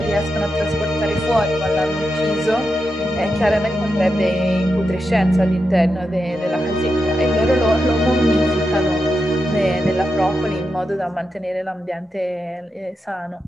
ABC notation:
X:1
M:4/4
L:1/16
Q:1/4=37
K:Ebm
V:1 name="Violin section"
e12 z4 | e16 |]
V:2 name="Violin section"
e12 z4 | e16 |]
V:3 name="Viola section"
B12- B2 z2 | [EG]16 |]
V:4 name="Cello section" clef=bass
E,4 E,4 A,3 G,4 F, | E,16 |]
V:5 name="Double bass section" clef=bass
E,,16 | E,,16 |]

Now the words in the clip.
riescono a trasportare fuori ma l'hanno ucciso, eh, chiaramente andrebbe in putrescenza all'interno de- della casetta e loro lo, lo mummificano ne- nella propoli in modo da mantenere l'ambiente eh, sano.